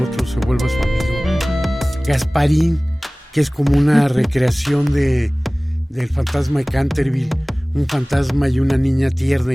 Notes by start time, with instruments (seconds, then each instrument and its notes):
Already playing: tine electric piano A#2 A#3 D4 G4, analog synth pad G3 A#3 D4, alto saxophone A#4
0.19 analog synth bass A#1, kick, closed hi-hat
0.42 kick
0.57 analog synth bass C2, tine electric piano C3 C4 E4, analog synth pad C3 E4, alto saxophone C5, closed hi-hat
0.62 tine electric piano A#4
0.83 kick
1.00 analog synth bass D2, kick, closed hi-hat
1.23 analog synth bass D2, alto saxophone D5
1.40 analog synth bass C2, alto saxophone E5, cross-stick, clap, closed hi-hat
1.64 kick
1.81 analog synth bass C#2, kick, closed hi-hat, open hi-hat
1.93 closed hi-hat
2.05 closed hi-hat
2.13 closed hi-hat
2.22 analog synth bass D2, kick
3.04 clap
3.43 analog synth bass C2
3.67 analog synth bass C2, kick
4.24 analog synth bass D2, kick
4.48 analog synth bass D2, kick
4.66 clap
4.88 analog synth bass D2
5.05 analog synth bass D2
5.46 analog synth bass D#2, kick
6.10 analog synth bass D#2
6.28 clap
6.67 analog synth bass D#2, kick
6.91 analog synth bass D#3, kick
7.31 kick
7.49 analog synth bass D#2, kick
7.90 clap
8.13 analog synth bass F2, kick
8.29 analog synth bass D#2, kick
8.70 analog synth bass E2, kick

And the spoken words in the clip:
otro se vuelva su amigo? Gasparín, que es como una recreación de del fantasma de Canterville, un fantasma y una niña tierna